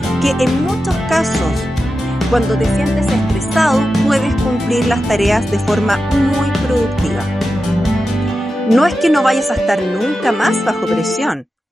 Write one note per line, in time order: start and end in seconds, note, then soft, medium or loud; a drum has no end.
0.03 0.23 F1 medium
0.03 0.25 F3 medium
0.03 0.25 G3 medium
0.03 0.26 C4 medium
0.03 0.94 C4 medium
0.03 0.25 G4 medium
0.03 0.24 A4 medium
0.03 closed hi-hat medium
0.25 0.46 F1 medium
0.25 0.45 C4 soft
0.25 0.46 G4 soft
0.25 0.47 A4 medium
0.25 closed hi-hat medium
0.46 0.68 F1 medium
0.46 0.68 G3 medium
0.46 0.69 C4 medium
0.46 0.69 G4 medium
0.46 0.68 A4 medium
0.46 snare loud
0.46 closed hi-hat medium
0.67 0.89 F1 medium
0.67 1.77 F3 medium
0.67 0.91 G4 medium
0.67 0.91 A4 medium
0.67 closed hi-hat medium
0.72 0.91 C4 soft
0.89 1.11 F1 loud
0.89 1.13 F3 medium
0.89 1.13 G3 medium
0.89 1.53 A3 medium
0.89 1.12 A3 medium
0.89 1.13 C4 medium
0.89 1.12 G4 medium
0.89 kick medium
0.89 closed hi-hat medium
0.93 1.11 A4 medium
1.10 1.32 F1 medium
1.10 1.53 A3 medium
1.10 2.20 C4 medium
1.10 1.35 G4 soft
1.10 1.34 A4 medium
1.10 closed hi-hat medium
1.15 1.34 C4 soft
1.34 1.54 C2 medium
1.34 1.56 G3 medium
1.34 1.56 C4 medium
1.34 1.57 G4 medium
1.34 1.55 A4 medium
1.34 snare loud
1.34 closed hi-hat medium
1.54 1.76 F1 medium
1.54 1.77 A3 medium
1.54 1.77 G4 soft
1.54 1.78 A4 medium
1.54 closed hi-hat medium
1.58 1.77 C4 soft
1.76 1.98 C2 medium
1.76 1.98 C3 medium
1.76 1.99 E3 medium
1.76 1.99 G3 medium
1.76 1.99 D4 medium
1.76 1.98 E4 medium
1.76 1.97 C5 medium
1.76 kick loud
1.76 closed hi-hat medium
1.81 2.69 C4 medium
1.98 2.19 C2 medium
1.98 2.19 G3 soft
1.98 2.20 D4 soft
1.98 2.21 E4 soft
1.98 3.06 G4 medium
1.98 2.20 C5 medium
1.98 closed hi-hat medium
2.21 2.41 C2 medium
2.21 2.42 G3 soft
2.21 2.43 D4 medium
2.21 2.42 E4 medium
2.21 2.40 C5 medium
2.21 snare loud
2.21 closed hi-hat medium
2.42 2.63 C2 medium
2.42 3.29 E3 medium
2.42 2.63 G3 soft
2.42 2.63 D4 soft
2.42 2.64 E4 medium
2.42 2.64 C5 medium
2.42 closed hi-hat medium
2.63 2.85 C2 medium
2.63 2.86 C3 medium
2.63 2.86 E3 medium
2.63 2.86 G3 medium
2.63 3.08 G3 medium
2.63 2.86 D4 medium
2.63 2.86 E4 medium
2.63 2.84 C5 medium
2.63 kick medium
2.63 closed hi-hat medium
2.85 3.06 C2 medium
2.85 3.06 G3 soft
2.85 3.07 D4 soft
2.85 3.08 E4 soft
2.85 3.07 C5 medium
2.85 closed hi-hat medium
3.07 3.28 G#1 medium
3.07 3.29 G3 medium
3.07 3.50 A3 medium
3.07 3.30 D4 medium
3.07 3.29 E4 medium
3.07 3.29 G4 medium
3.07 3.29 C5 medium
3.07 snare loud
3.07 closed hi-hat medium
3.29 3.50 A1 medium
3.29 3.49 A2 medium
3.29 3.51 A3 soft
3.29 3.52 C4 soft
3.29 3.51 E4 soft
3.29 3.51 A4 medium
3.29 kick medium
3.29 closed hi-hat medium
3.51 3.71 A1 medium
3.51 3.73 A2 medium
3.51 3.73 E3 medium
3.51 3.70 A3 medium
3.51 3.73 A3 medium
3.51 3.74 C4 medium
3.51 3.74 E4 medium
3.51 3.73 A4 medium
3.51 closed hi-hat medium
3.71 3.93 A1 medium
3.71 4.17 A3 medium
3.71 3.96 E4 medium
3.71 3.95 A4 medium
3.71 closed hi-hat medium
3.75 3.94 A3 soft
3.75 3.94 C4 medium
3.95 4.14 A1 medium
3.95 4.16 A3 soft
3.95 4.17 C4 medium
3.95 4.16 E4 medium
3.95 4.15 A4 medium
3.95 snare loud
3.95 closed hi-hat medium
4.15 4.36 A1 medium
4.15 5.25 E3 medium
4.15 4.37 A3 soft
4.15 4.72 C4 medium
4.15 4.38 C4 soft
4.15 4.38 E4 soft
4.15 4.38 A4 medium
4.15 closed hi-hat medium
4.38 4.58 A1 medium
4.38 4.60 A2 medium
4.38 4.60 E3 medium
4.38 4.59 A3 medium
4.38 4.59 C4 medium
4.38 4.59 E4 medium
4.38 4.58 A4 medium
4.38 kick medium
4.38 closed hi-hat medium
4.59 4.80 A1 medium
4.59 4.79 A3 soft
4.59 4.80 C4 soft
4.59 4.81 E4 soft
4.59 4.81 A4 medium
4.59 closed hi-hat medium
4.72 4.99 B3 medium
4.80 5.02 E2 medium
4.80 5.03 A3 medium
4.80 5.03 C4 medium
4.80 5.03 E4 medium
4.80 5.02 A4 medium
4.80 snare loud
4.80 closed hi-hat medium
5.03 5.23 F#1 medium
5.03 5.24 A3 soft
5.03 5.25 C4 soft
5.03 5.25 E4 medium
5.03 5.25 A4 medium
5.03 closed hi-hat medium
5.24 5.45 G1 medium
5.24 6.98 G2 medium
5.24 5.46 G3 medium
5.24 5.47 D4 medium
5.24 5.47 G4 loud
5.24 5.45 B4 loud
5.24 kick loud
5.24 closed hi-hat medium
5.47 5.67 G1 medium
5.47 5.68 D4 soft
5.47 5.69 G4 medium
5.47 5.68 B4 medium
5.47 closed hi-hat medium
5.67 5.89 G1 medium
5.67 5.90 G3 medium
5.67 5.90 B3 medium
5.67 5.90 D4 medium
5.67 5.90 G4 medium
5.67 5.89 B4 medium
5.67 snare loud
5.67 closed hi-hat medium
5.89 6.10 G1 medium
5.89 7.62 G3 medium
5.89 6.11 D4 loud
5.89 6.11 D4 soft
5.89 6.11 G4 soft
5.89 6.12 B4 soft
5.89 closed hi-hat medium
6.11 6.32 G1 loud
6.11 6.33 G3 medium
6.11 6.75 B3 medium
6.11 6.34 D4 medium
6.11 6.31 D4 medium
6.11 6.34 G4 medium
6.11 6.33 B4 loud
6.11 kick medium
6.11 closed hi-hat medium
6.32 6.54 G1 medium
6.32 7.00 D4 loud
6.32 6.55 G4 medium
6.32 6.56 B4 medium
6.32 closed hi-hat medium
6.37 6.55 D4 soft
6.54 6.76 D2 loud
6.54 6.76 G3 medium
6.54 6.77 D4 medium
6.54 6.78 G4 medium
6.54 6.77 B4 medium
6.54 snare loud
6.54 closed hi-hat medium
6.76 6.97 G1 medium
6.76 7.83 B3 medium
6.76 6.99 G4 medium
6.76 6.99 B4 medium
6.76 closed hi-hat medium
6.80 6.98 D4 soft
6.97 7.18 G1 medium
6.97 8.07 G2 medium
6.97 7.62 G3 medium
6.97 7.20 G3 medium
6.97 7.21 D4 medium
6.97 7.21 G4 medium
6.97 7.19 B4 medium
6.97 kick loud
6.97 closed hi-hat medium
7.20 7.40 G1 medium
7.20 7.42 D4 soft
7.20 7.42 G4 soft
7.20 7.42 B4 medium
7.20 closed hi-hat medium
7.41 7.62 G1 medium
7.41 7.63 G3 medium
7.41 7.64 D4 medium
7.41 7.64 G4 medium
7.41 7.62 B4 medium
7.41 snare loud
7.41 closed hi-hat medium
7.62 7.84 G1 medium
7.62 7.84 F3 medium
7.62 8.71 G3 medium
7.62 7.85 D4 soft
7.62 7.85 G4 soft
7.62 7.85 B4 medium
7.62 closed hi-hat medium
7.84 8.05 G1 medium
7.84 8.07 G3 medium
7.84 8.06 A3 medium
7.84 8.48 B3 medium
7.84 8.07 D4 medium
7.84 8.07 G4 medium
7.84 8.06 B4 medium
7.84 kick medium
7.84 closed hi-hat medium
8.06 8.27 G1 medium
8.06 8.47 B3 medium
8.06 8.27 D4 soft
8.06 8.28 G4 medium
8.06 8.28 B4 medium
8.06 closed hi-hat medium
8.28 8.50 G3 medium
8.28 8.50 D4 medium
8.28 8.49 G4 medium
8.28 8.48 B4 medium
8.49 8.72 B3 medium
8.49 8.70 D4 soft
8.49 8.71 G4 soft
8.49 8.71 B4 soft
8.71 8.93 G3 medium
8.71 8.93 D4 loud
8.71 8.93 G4 loud
8.71 8.92 B4 loud
8.92 9.14 D4 soft
8.92 9.15 G4 medium
8.92 9.15 B4 medium
8.92 9.57 D5 loud
9.15 9.37 G3 medium
9.15 9.36 D4 medium
9.15 9.35 G4 medium
9.15 9.34 B4 medium
9.36 9.57 D4 soft
9.36 9.57 G4 soft
9.36 9.58 B4 medium
9.57 9.79 G3 medium
9.57 9.80 D4 medium
9.57 9.80 G4 medium
9.57 9.78 B4 medium
9.57 9.80 D5 loud
9.79 10.00 D4 soft
9.79 10.01 G4 medium
9.79 10.01 B4 medium
9.79 9.99 C5 medium
10.00 10.23 G3 medium
10.00 10.23 D4 medium
10.00 10.22 G4 medium
10.00 10.22 B4 medium
10.00 10.21 B4 medium
10.22 10.44 D4 soft
10.22 10.44 G4 medium
10.22 11.31 A4 medium
10.22 10.44 B4 medium
10.43 10.66 F3 medium
10.43 10.66 A3 medium
10.43 10.66 C4 medium
10.43 10.65 F4 loud
10.43 10.64 A4 medium
10.65 10.87 C4 medium
10.65 10.87 F4 medium
10.65 10.87 A4 medium
10.87 11.09 F3 medium
10.87 11.09 A3 medium
10.87 11.10 C4 medium
10.87 11.09 F4 medium
10.87 11.07 A4 loud
11.08 11.31 C4 soft
11.08 11.31 F4 medium
11.08 11.30 A4 medium